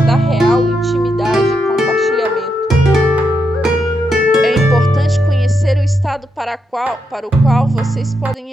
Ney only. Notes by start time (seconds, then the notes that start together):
Already playing: E4
0.39 F4
1.32 G4
1.77 A4
2.69 A#4
2.93 A4
3.55 C#5
3.63 A#4
4.09 A4
4.55 D5